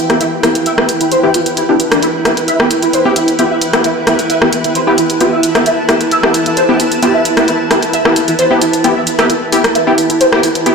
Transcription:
Already playing: E4 B4 G5
0.10 B3 E4 G4 E5, cross-stick, closed hi-hat
0.21 E4, closed hi-hat
0.43 B3 E4 F4 G4, cross-stick, closed hi-hat
0.55 closed hi-hat
0.66 E5, closed hi-hat
0.78 B3 E4 G4, cross-stick
0.89 closed hi-hat
1.01 E4, closed hi-hat
1.11 C5, closed hi-hat
1.23 B3 E4 G4
1.34 F4, closed hi-hat
1.46 closed hi-hat
1.57 E4, closed hi-hat
1.69 B3 D4 E4 G4
1.80 closed hi-hat
1.92 D4, cross-stick, closed hi-hat
2.02 E4, closed hi-hat
2.25 B3 E4 G4, cross-stick, closed hi-hat
2.37 closed hi-hat
2.48 E5, closed hi-hat
2.60 B3 E4 G4, cross-stick
2.71 closed hi-hat
2.82 E4, closed hi-hat
2.93 C5, closed hi-hat
3.05 B3 E4 G4
3.16 E4, closed hi-hat
3.28 closed hi-hat
3.39 B3 E4 F4 G4, closed hi-hat
3.51 E5
3.61 closed hi-hat
3.73 B3 E4 G4 E5, cross-stick, closed hi-hat
3.84 E4, closed hi-hat
4.07 B3 E4 G4, cross-stick, closed hi-hat
4.11 A5
4.19 closed hi-hat
4.30 E5, closed hi-hat
4.42 B3 E4 G4, cross-stick
4.53 closed hi-hat
4.64 E4, closed hi-hat
4.75 C5, closed hi-hat
4.87 B3 E4 G4
4.98 E4, closed hi-hat
5.10 closed hi-hat
5.21 B3 E4 F4 G4, closed hi-hat
5.33 E5
5.43 closed hi-hat
5.55 B3 E4 G4 E5, cross-stick, closed hi-hat
5.66 E4, closed hi-hat
5.89 B3 E4 G4, cross-stick, closed hi-hat
6.01 closed hi-hat
6.11 E5, closed hi-hat
6.23 B3 E4 G4, cross-stick
6.34 closed hi-hat
6.46 E4, closed hi-hat
6.57 C5, closed hi-hat
6.69 B3 E4 G4
6.80 E4, closed hi-hat
6.92 closed hi-hat
7.02 B3 E4 F4 G4, closed hi-hat
7.14 E5
7.25 closed hi-hat
7.37 B3 E4 G4 E5, cross-stick, closed hi-hat
7.48 E4, closed hi-hat
7.71 B3 E4 G4, cross-stick, closed hi-hat
7.83 closed hi-hat
7.93 E5, closed hi-hat
8.05 B3 E4 G4, cross-stick
8.16 closed hi-hat
8.28 E4, closed hi-hat
8.39 C5, closed hi-hat
8.51 B3 E4 G4
8.61 E4, closed hi-hat
8.73 closed hi-hat
8.84 B3 E4 F4 G4, closed hi-hat
8.96 E5
9.07 closed hi-hat
9.19 B3 E4 G4 E5, cross-stick, closed hi-hat
9.30 E4, closed hi-hat
9.52 B3 E4 G4, open hi-hat
9.64 cross-stick, closed hi-hat
9.75 E5, closed hi-hat
9.87 B3 E4 G4
9.98 open hi-hat
10.10 E4, closed hi-hat
10.15 G5
10.21 C5, closed hi-hat
10.33 B3 E4 G4, cross-stick
10.43 E4, open hi-hat
10.55 closed hi-hat
10.66 B3 E4 F4 G4, closed hi-hat

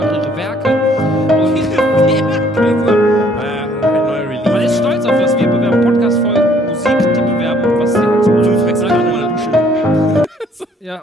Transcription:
Already playing: G#2 D#3 C4 D#4 D#5
0.02 D4 D5
0.65 C4 C5
0.98 G#2 D#3 C4
1.29 D#4 D#5
1.78 C4 C5
1.93 G#2 D#3 C4
2.57 A#3 A#4
2.88 G#3 G#4
3.83 D#4 D#5
4.46 A#2 F3 D4 D5
5.08 C4 C5
5.40 A#2 F3 D4
5.72 A#3 A#4
6.35 D4 D5
6.86 C4 C5
6.99 A#2 F3 D4
7.63 A#3 A#4
7.95 G#3 G#4
8.26 A#2 F3 D4
8.90 F4 F5
9.53 D#4 D#5
9.84 G#2 D#3 C4
10.15 D4 D5

